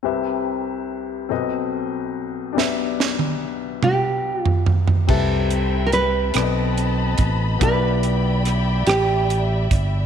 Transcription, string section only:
\new Staff \with { instrumentName = "String section" } { \time 6/8 \key c \major \tempo 4. = 48 << { r2. | r2. | b''2.~ | b''2. | } \\ { r2. | r2. | <c' e'' g''>4. <c' dis'' a''>4. | <d'' e'' g''>2. | } >> }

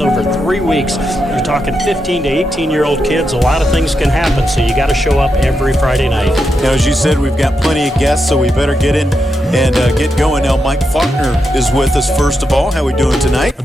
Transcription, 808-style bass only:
\new Staff \with { instrumentName = "808-style bass" } { \clef bass \time 4/4 \key fis \minor \tempo 4 = 142 r1 | r1 | fis,,8 cis,16 fis,,8. fis,,8 cis16. fis,,16. fis,,4~ fis,,16 | fis,,8 cis,16 fis,,16 fis,,8 fis,,8 cis,8. fis,,8 fis,,16 fis,,8 |
d,8 fis16 d,8. d,8. r8 d,4~ d,16 | d,8. d,16 fis,8 d,8. fis16 d,16 d,8 d,16 d,8 | fis,,8 cis,16 fis,,8. fis,,8 cis16. fis,,16. fis,,4~ fis,,16 | fis,,8 cis,16 fis,,16 fis,,8 fis,,8 cis,8. fis,,8 fis,,16 fis,,8 | }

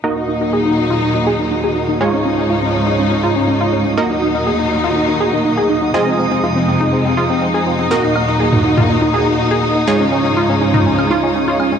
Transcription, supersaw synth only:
\new Staff \with { instrumentName = "Supersaw synth" } { \time 4/4 \key ees \dorian \tempo 4 = 122 <bes ees' ges' ees''>1 | <aes ees' f' des''>1 | <bes ees' ges' ees''>1 | <c' f' aes' ees''>1 |
<bes ees' ges' ees''>1 | <aes ees' f' des''>1 | }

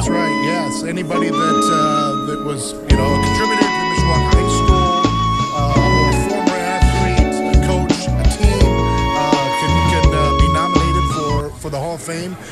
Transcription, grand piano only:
\new Staff \with { instrumentName = "Grand piano" } { \time 4/4 \key b \mixolydian \tempo 4 = 84 <gis a cis' dis'>4 r8 <gis a cis' dis'>8 <gis a cis' dis'>4. r8 | <a cis' e' gis'>4. r8 <gis a cis' e' gis'>4. r8 | <a cis' d' e' fis'>4. r8 <a cis' d' fis'>4. r8 | <ais cis' e' gis'>4. r8 <ais cis' e' gis'>4. r8 | }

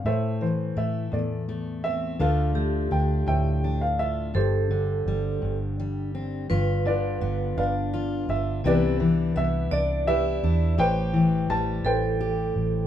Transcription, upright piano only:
\new Staff \with { instrumentName = "Upright piano" } { \time 6/8 \key g \mixolydian \tempo 4. = 56 << { e''8 c''8 e''8 d''4 e''8 | f''4 g''8 g''8. f''16 e''8 | c''2 r4 | r8 d''4 f''4 e''8 |
d''4 e''8 d''8 e''4 | g''4 a''8 g''4. | } \\ { <a' c''>4. a'4. | a'4. e''4. | g'2 r4 | r8 <f' b'>4 <b' d''>4. |
<g' b'>4. r8 <g' b'>4 | <b' c''>4. <b' c''>4. | } >> }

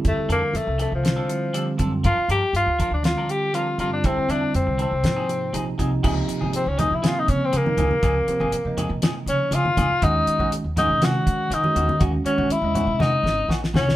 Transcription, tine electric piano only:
\new Staff \with { instrumentName = "Tine electric piano" } { \time 4/4 \key f \major \tempo 4 = 120 <d g c' e'>4 r4 <d g c' f'>8 <d g c' e'>8 <d g c' g'>8 <d g c' f'>8 | r2 <d g c' f'>8 <d g c' f'>8 <d g c' f'>8 <d g c' f'>8 | <d g c' e'>4. r8 <c f bes ees'>8 <c f bes ees'>8 <c f bes ees'>8 <c f bes ees'>8 | \key des \major <c f bes ees'>4~ <c f bes ees'>16 r16 <c f bes ees'>8 <c f bes c'>4 r16 <c f bes ees'>8 r16 |
<c f bes c'>8 <c f bes c'>8 r16 <c f bes ees'>4. r4 r16 | <ees aes des' ges'>4~ <ees aes des' ges'>16 r16 <ees aes des' aes'>8 <ees aes des' ges'>4 r16 <ees aes des' ges'>8 r16 | <ees aes des' ges'>8 <ees aes des' ges'>8 r16 <des aes des' ees''>4. r4 r16 | }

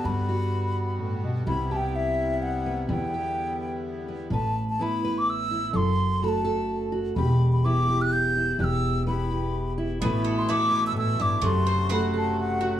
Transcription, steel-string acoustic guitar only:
\new Staff \with { instrumentName = "Steel-string acoustic guitar" } { \time 3/4 \key e \minor \tempo 4 = 127 << { fis'8 fis'2~ fis'8 | r8 g'2 b8 | r8 g'2 b8 | b'4 <b e' b'>8 b'4 e'8 |
a'4 <a fis' a'>8 a'4 fis'8 | g'4 <b e' g'>8 g'4 e'8 | g'4 <b e' g'>8 g'4 e'8 | <e b e' b'>4 <b e' b'>8 b'4. |
a'4 <a fis' a'>8 a'4 fis'8 | } \\ { g,2 a,8 b,8 | c2. | e,2. | a,2. |
fis,2. | e,2. | e,2. | a,2 a,8 g,8 |
fis,2. | } >> }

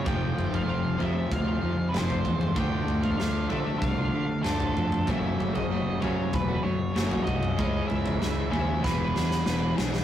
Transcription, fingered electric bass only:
\new Staff \with { instrumentName = "Fingered electric bass" } { \clef bass \time 4/4 \key f \lydian \tempo 4 = 96 f,,8 f,,8 f,,8 f,8 d,8 f,8 f,,8 e,8 | d,8 d,8 d,8 d8 c,8 d8 d,8 f,8 | fis,,8 fis,,8 fis,,8 fis,8 e,,8 fis,8 fis,,8 c,8 | cis,8 cis,8 cis,8 dis,8 e,,8 e,8 e,,8 b,,8 | }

